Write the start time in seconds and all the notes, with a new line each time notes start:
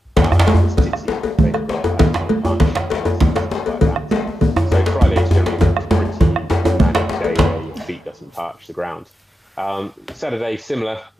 0.17 bombo rim, bombo low, cowbell, djembe slap, low conga, djembe bass
0.24 djembe slap
0.32 bombo rim, djembe bass
0.39 djembe slap
0.47 cowbell, djembe slap, high conga
0.55 djembe bass
0.63 djembe tone
0.77 bombo low, cowbell, djembe bass, low conga
0.93 bombo rim
1.08 cowbell, djembe slap, high conga
1.23 cowbell, djembe tone
1.39 bombo low, djembe slap, high conga, low conga, djembe bass
1.54 bombo rim, cowbell
1.69 djembe slap, high conga
1.84 cowbell, djembe tone
1.99 bombo rim, bombo low, cowbell, djembe slap, low conga, djembe bass
2.14 bombo rim, djembe slap
2.29 cowbell, high conga
2.45 djembe tone
2.60 bombo rim, bombo low, cowbell, djembe slap, low conga, djembe bass
2.75 bombo rim, djembe slap
2.90 cowbell, djembe slap, high conga
3.05 cowbell, djembe tone
3.20 bombo low, djembe slap, high conga, low conga, djembe bass
3.36 bombo rim, cowbell, djembe slap
3.51 djembe slap, high conga
3.66 cowbell, djembe tone
3.81 bombo rim, bombo low, cowbell, low conga, djembe bass
3.96 bombo rim
4.11 cowbell, djembe slap, high conga
4.27 djembe tone
4.41 bombo rim, bombo low, cowbell, low conga, djembe bass
4.56 bombo rim, djembe tone
4.72 cowbell, djembe slap, high conga, djembe bass
4.86 cowbell, djembe slap, djembe tone
5.01 bombo low, djembe slap, djembe tone, high conga, djembe bass, low conga
5.16 bombo rim, cowbell, djembe tone
5.31 djembe slap, high conga, djembe bass
5.46 cowbell, djembe slap, djembe tone
5.61 bombo rim, bombo low, cowbell, djembe slap, djembe tone, djembe bass, low conga
5.76 bombo rim, djembe slap, high conga
5.91 bombo rim, cowbell, djembe slap, djembe tone, high conga
6.05 djembe slap, djembe tone, high conga
6.20 bombo low, cowbell, djembe slap, djembe tone, djembe bass, low conga
6.35 bombo rim, djembe slap
6.50 cowbell, djembe slap, djembe tone
6.64 bombo rim, cowbell, djembe tone, high conga
6.79 bombo rim, bombo low, high conga, djembe bass, low conga
6.95 bombo rim, cowbell, djembe slap, high conga
7.09 djembe slap
7.24 cowbell, djembe slap, djembe tone
7.38 bombo low, cowbell, djembe slap, low conga, djembe bass